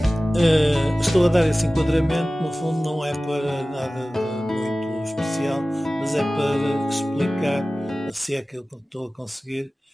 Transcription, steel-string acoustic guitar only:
0, 0, Header, 1, 2, 480
1, 0, Start_track
1, 0, Key_signature, 3, "major"
1, 0, Tempo, 681044
1, 31, Time_signature, 6, 3, 24, 8
1, 5709, End_track
2, 0, Start_track
2, 0, Title_t, "Steel-string acoustic guitar"
2, 0, Program_c, 0, 25
2, 0, Note_on_c, 0, 57, 47
2, 23, Note_on_c, 0, 45, 70
2, 277, Note_off_c, 0, 57, 0
2, 281, Note_on_c, 0, 61, 44
2, 529, Note_on_c, 0, 64, 50
2, 752, Note_on_c, 0, 52, 59
2, 986, Note_off_c, 0, 61, 0
2, 995, Note_on_c, 0, 61, 45
2, 1233, Note_off_c, 0, 64, 0
2, 1242, Note_on_c, 0, 64, 50
2, 1439, Note_off_c, 0, 45, 0
2, 1445, Note_off_c, 0, 61, 0
2, 1449, Note_off_c, 0, 64, 0
2, 1473, Note_off_c, 0, 52, 0
2, 1477, Note_on_c, 0, 50, 67
2, 1480, Note_on_c, 0, 66, 59
2, 2192, Note_off_c, 0, 50, 0
2, 2200, Note_on_c, 0, 50, 58
2, 2437, Note_off_c, 0, 50, 0
2, 2451, Note_on_c, 0, 49, 48
2, 2682, Note_off_c, 0, 49, 0
2, 2690, Note_on_c, 0, 47, 53
2, 2917, Note_off_c, 0, 66, 0
2, 2920, Note_on_c, 0, 45, 71
2, 2922, Note_off_c, 0, 47, 0
2, 2929, Note_on_c, 0, 69, 64
2, 3164, Note_on_c, 0, 64, 51
2, 3647, Note_on_c, 0, 52, 61
2, 3654, Note_on_c, 0, 61, 55
2, 4113, Note_off_c, 0, 64, 0
2, 4121, Note_on_c, 0, 64, 48
2, 4328, Note_off_c, 0, 45, 0
2, 4329, Note_off_c, 0, 64, 0
2, 4333, Note_off_c, 0, 69, 0
2, 4358, Note_on_c, 0, 45, 69
2, 4360, Note_off_c, 0, 52, 0
2, 4361, Note_on_c, 0, 68, 70
2, 4599, Note_off_c, 0, 61, 0
2, 4599, Note_on_c, 0, 61, 48
2, 5071, Note_on_c, 0, 54, 59
2, 5076, Note_on_c, 0, 57, 56
2, 5552, Note_off_c, 0, 61, 0
2, 5560, Note_on_c, 0, 61, 51
2, 5709, Note_off_c, 0, 45, 0
2, 5709, Note_off_c, 0, 54, 0
2, 5709, Note_off_c, 0, 57, 0
2, 5709, Note_off_c, 0, 61, 0
2, 5709, Note_off_c, 0, 68, 0
2, 5709, End_track
0, 0, End_of_file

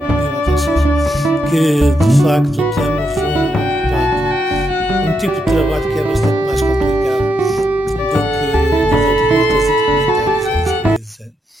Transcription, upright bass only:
0, 0, Header, 1, 2, 480
1, 0, Start_track
1, 0, Key_signature, 1, "major"
1, 0, Tempo, 384369
1, 109, Time_signature, 7, 2, 24, 8
1, 13691, End_track
2, 0, Start_track
2, 0, Title_t, "Upright bass"
2, 0, Program_c, 0, 32
2, 105, Note_on_c, 0, 38, 87
2, 310, Note_off_c, 0, 38, 0
2, 578, Note_on_c, 0, 38, 88
2, 786, Note_off_c, 0, 38, 0
2, 942, Note_on_c, 0, 38, 86
2, 1352, Note_off_c, 0, 38, 0
2, 1428, Note_on_c, 0, 50, 91
2, 1631, Note_off_c, 0, 50, 0
2, 1785, Note_on_c, 0, 50, 82
2, 2193, Note_off_c, 0, 50, 0
2, 2258, Note_on_c, 0, 38, 94
2, 2618, Note_off_c, 0, 38, 0
2, 2618, Note_on_c, 0, 50, 77
2, 3029, Note_off_c, 0, 50, 0
2, 3100, Note_on_c, 0, 33, 77
2, 3408, Note_off_c, 0, 33, 0
2, 3458, Note_on_c, 0, 31, 80
2, 3869, Note_off_c, 0, 31, 0
2, 3944, Note_on_c, 0, 38, 78
2, 4250, Note_off_c, 0, 38, 0
2, 4306, Note_on_c, 0, 30, 74
2, 4713, Note_off_c, 0, 30, 0
2, 4787, Note_on_c, 0, 35, 87
2, 5091, Note_off_c, 0, 35, 0
2, 5143, Note_on_c, 0, 30, 76
2, 5347, Note_off_c, 0, 30, 0
2, 5634, Note_on_c, 0, 30, 79
2, 5834, Note_off_c, 0, 30, 0
2, 5995, Note_on_c, 0, 31, 75
2, 6399, Note_off_c, 0, 31, 0
2, 6468, Note_on_c, 0, 31, 84
2, 6670, Note_off_c, 0, 31, 0
2, 6828, Note_on_c, 0, 33, 90
2, 7235, Note_off_c, 0, 33, 0
2, 7315, Note_on_c, 0, 33, 85
2, 7515, Note_off_c, 0, 33, 0
2, 7673, Note_on_c, 0, 45, 87
2, 7874, Note_off_c, 0, 45, 0
2, 8147, Note_on_c, 0, 36, 81
2, 8453, Note_off_c, 0, 36, 0
2, 8504, Note_on_c, 0, 31, 76
2, 8709, Note_off_c, 0, 31, 0
2, 8986, Note_on_c, 0, 45, 80
2, 9293, Note_off_c, 0, 45, 0
2, 9359, Note_on_c, 0, 31, 81
2, 9763, Note_off_c, 0, 31, 0
2, 9829, Note_on_c, 0, 33, 79
2, 10032, Note_off_c, 0, 33, 0
2, 10184, Note_on_c, 0, 31, 86
2, 10595, Note_off_c, 0, 31, 0
2, 10660, Note_on_c, 0, 38, 88
2, 10970, Note_off_c, 0, 38, 0
2, 11023, Note_on_c, 0, 30, 87
2, 11434, Note_off_c, 0, 30, 0
2, 11494, Note_on_c, 0, 35, 89
2, 11807, Note_off_c, 0, 35, 0
2, 11860, Note_on_c, 0, 30, 80
2, 12068, Note_off_c, 0, 30, 0
2, 12345, Note_on_c, 0, 30, 80
2, 12551, Note_off_c, 0, 30, 0
2, 12699, Note_on_c, 0, 31, 79
2, 13113, Note_off_c, 0, 31, 0
2, 13167, Note_on_c, 0, 40, 85
2, 13381, Note_off_c, 0, 40, 0
2, 13537, Note_on_c, 0, 33, 92
2, 13691, Note_off_c, 0, 33, 0
2, 13691, End_track
0, 0, End_of_file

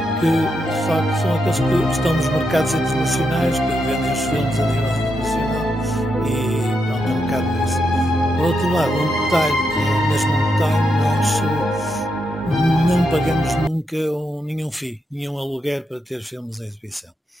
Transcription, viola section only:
0, 0, Header, 1, 2, 480
1, 0, Start_track
1, 0, Key_signature, -4, "minor"
1, 0, Tempo, 909091
1, 835, Time_signature, 3, 2, 24, 8
1, 5152, Tempo, 920245
1, 7194, End_track
2, 0, Start_track
2, 0, Title_t, "Viola section"
2, 0, Program_c, 0, 48
2, 0, Note_on_c, 0, 60, 59
2, 0, Note_on_c, 0, 70, 58
2, 814, Note_off_c, 0, 70, 0
2, 836, Note_on_c, 0, 67, 55
2, 2260, Note_off_c, 0, 60, 0
2, 2261, Note_off_c, 0, 67, 0
2, 2283, Note_on_c, 0, 59, 56
2, 2283, Note_on_c, 0, 69, 60
2, 3698, Note_off_c, 0, 59, 0
2, 3698, Note_off_c, 0, 69, 0
2, 3717, Note_on_c, 0, 68, 63
2, 3718, Note_on_c, 0, 60, 61
2, 5132, Note_off_c, 0, 68, 0
2, 5148, Note_on_c, 0, 70, 61
2, 6565, Note_off_c, 0, 70, 0
2, 6568, Note_off_c, 0, 60, 0
2, 6587, Note_on_c, 0, 60, 58
2, 6587, Note_on_c, 0, 67, 60
2, 7194, Note_off_c, 0, 60, 0
2, 7194, Note_off_c, 0, 67, 0
2, 7194, End_track
0, 0, End_of_file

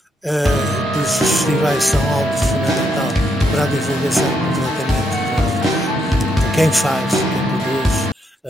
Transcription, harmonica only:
0, 0, Header, 1, 2, 480
1, 0, Start_track
1, 0, Tempo, 738916
1, 300, Time_signature, 4, 2, 24, 8
1, 5274, End_track
2, 0, Start_track
2, 0, Title_t, "Harmonica"
2, 0, Program_c, 0, 22
2, 301, Note_on_c, 0, 75, 79
2, 784, Note_on_c, 0, 72, 66
2, 794, Note_off_c, 0, 75, 0
2, 937, Note_off_c, 0, 72, 0
2, 943, Note_on_c, 0, 70, 65
2, 1095, Note_on_c, 0, 67, 72
2, 1104, Note_off_c, 0, 70, 0
2, 1260, Note_on_c, 0, 64, 89
2, 1270, Note_off_c, 0, 67, 0
2, 2194, Note_off_c, 0, 64, 0
2, 2700, Note_on_c, 0, 76, 49
2, 2700, Note_on_c, 0, 78, 49
2, 2700, Note_on_c, 0, 81, 70
2, 2747, Note_off_c, 0, 76, 0
2, 2757, Note_off_c, 0, 78, 0
2, 2856, Note_off_c, 0, 81, 0
2, 2864, Note_on_c, 0, 77, 44
2, 2864, Note_on_c, 0, 81, 44
2, 2864, Note_on_c, 0, 84, 63
2, 2909, Note_off_c, 0, 77, 0
2, 2919, Note_off_c, 0, 81, 0
2, 3028, Note_on_c, 0, 81, 67
2, 3038, Note_off_c, 0, 84, 0
2, 3183, Note_on_c, 0, 79, 75
2, 3193, Note_off_c, 0, 81, 0
2, 3335, Note_on_c, 0, 78, 71
2, 3345, Note_off_c, 0, 79, 0
2, 3499, Note_on_c, 0, 77, 71
2, 3509, Note_off_c, 0, 78, 0
2, 3664, Note_on_c, 0, 79, 76
2, 3674, Note_off_c, 0, 77, 0
2, 3824, Note_on_c, 0, 81, 73
2, 3834, Note_off_c, 0, 79, 0
2, 5238, Note_off_c, 0, 81, 0
2, 5274, End_track
0, 0, End_of_file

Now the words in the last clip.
uh, por isso os festivais são algo fundamental para a divulgação concretamente de, de quem faz, de quem produz